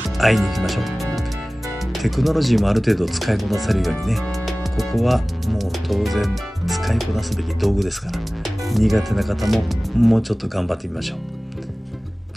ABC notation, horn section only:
X:1
M:4/4
L:1/16
Q:"Swing 16ths" 1/4=95
K:Bm
V:1 name="Horn section"
[DFAc]6 [DFAc]2 [DFAe] z [DFAB] z4 z | z6 [DFAc] z [DFAd] z [DFAc]4 [DFAc] z | z6 [DFGB]2 [DFGd] z [DFGA] z4 z | z6 [DFGB] z [DFGc] z2 [DFGB] z4 |]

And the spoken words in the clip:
会いに行きましょう。テクノロジーもある程度使いこなせるようにねここはもう当然使いこなすべき道具ですから苦手な方ももうちょっと頑張ってみましょう。